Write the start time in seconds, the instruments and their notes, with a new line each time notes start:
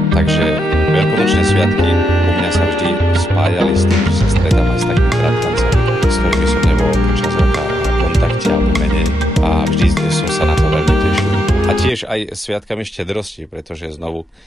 Already playing: fm electric piano D#3 G3 A#3 D#4 A#4
0.12 analog synth bass D#2, clean electric guitar G3
0.27 analog synth bass D#3, alto saxophone D#4
0.42 clean electric guitar A#3
0.57 alto saxophone G4, muted clean electric guitar stroke
0.72 analog synth bass D#2, clean electric guitar C4
0.88 analog synth bass D#3, muted clean electric guitar stroke
1.02 clean electric guitar C4
1.17 fm electric piano G3 A#3 D#4 A#4, clean electric guitar A#3, alto saxophone G4
1.33 analog synth bass F2
1.48 analog synth bass G2, muted clean electric guitar stroke
1.63 clean electric guitar A#3
1.78 analog synth bass F2, fm electric piano C4 F4 G4 G#4, clean electric guitar C4, alto saxophone D4
2.09 analog synth bass F2
2.23 muted clean electric guitar stroke
2.39 clean electric guitar A#3
2.54 analog synth bass F2, clean electric guitar G#3
2.85 clean electric guitar G3
3.00 analog synth bass F2, muted clean electric guitar stroke
3.15 clean electric guitar A#3
3.30 analog synth bass G2, muted clean electric guitar stroke
3.46 clean electric guitar C4
3.60 analog synth bass F2, fm electric piano G3 C4 F4 A#4, clean electric guitar G#3
3.76 analog synth bass F2
3.91 snare
4.06 analog synth bass F2, clean electric guitar A#3, high tom
4.21 analog synth bass A1, muted clean electric guitar stroke, mid tom
4.36 clean electric guitar C4, floor tom
4.51 analog synth bass A#1, fm electric piano A#2 F3 D4 F4 A#4, alto saxophone F4, kick, closed hi-hat
4.66 muted clean electric guitar stroke
4.81 clean electric guitar A#3, closed hi-hat
4.97 analog synth bass A#1, clean electric guitar G3, alto saxophone G4, kick
5.12 analog synth bass A#2, alto saxophone G#4, cross-stick, closed hi-hat
5.27 clean electric guitar A#3
5.42 muted clean electric guitar stroke, closed hi-hat
5.54 analog synth bass A#1, clean electric guitar C4, alto saxophone A#4
5.72 analog synth bass A#2, alto saxophone G4, muted clean electric guitar stroke, kick, closed hi-hat
5.88 clean electric guitar C4
6.02 fm electric piano G3 D4 F4 A#4, clean electric guitar A#3, alto saxophone A#4, kick, closed hi-hat
6.18 analog synth bass A#1
6.32 analog synth bass C2, muted clean electric guitar stroke, cross-stick, closed hi-hat
6.47 clean electric guitar A#3
6.63 analog synth bass A#1, fm electric piano A#2 G3 A#3 D4 A#4, clean electric guitar C4, kick, closed hi-hat
6.79 alto saxophone G#4, closed hi-hat
6.93 analog synth bass A#1, alto saxophone G4, closed hi-hat
7.09 muted clean electric guitar stroke
7.23 clean electric guitar A#3, closed hi-hat
7.39 analog synth bass A#1, clean electric guitar G3, kick
7.54 cross-stick, closed hi-hat
7.69 clean electric guitar A#3
7.84 analog synth bass A#1, muted clean electric guitar stroke, closed hi-hat
8.00 clean electric guitar C4
8.14 analog synth bass A#2, muted clean electric guitar stroke, kick, closed hi-hat
8.30 clean electric guitar C4
8.45 fm electric piano G3 A#3 D4 A#4, clean electric guitar A#3, closed hi-hat
8.60 analog synth bass A#1
8.75 analog synth bass A#1, cross-stick, closed hi-hat
8.90 clean electric guitar A#3
9.06 analog synth bass D2, muted clean electric guitar stroke, closed hi-hat
9.21 clean electric guitar G3, closed hi-hat
9.36 analog synth bass D#2, fm electric piano D#3 G3 A#3 D#4 A#4, kick, closed hi-hat
9.51 muted clean electric guitar stroke
9.67 clean electric guitar A#3, closed hi-hat
9.82 analog synth bass D#2, clean electric guitar G3, kick
9.97 analog synth bass D#3, alto saxophone F4, cross-stick, closed hi-hat
10.12 clean electric guitar A#3
10.27 alto saxophone G4, muted clean electric guitar stroke, closed hi-hat
10.42 analog synth bass D#2, clean electric guitar C4
10.57 analog synth bass D#3, muted clean electric guitar stroke, kick, closed hi-hat
10.72 clean electric guitar C4
10.87 fm electric piano G3 A#3 D#4 A#4, clean electric guitar A#3, alto saxophone G4, kick, closed hi-hat
11.02 analog synth bass F2
11.18 analog synth bass G2, muted clean electric guitar stroke, cross-stick, closed hi-hat
11.33 clean electric guitar A#3
11.48 analog synth bass F2, fm electric piano G#3 C4 F4 G4, clean electric guitar C4, alto saxophone G#4, kick, closed hi-hat
11.56 fm electric piano G#4
11.64 closed hi-hat
11.78 analog synth bass F2, closed hi-hat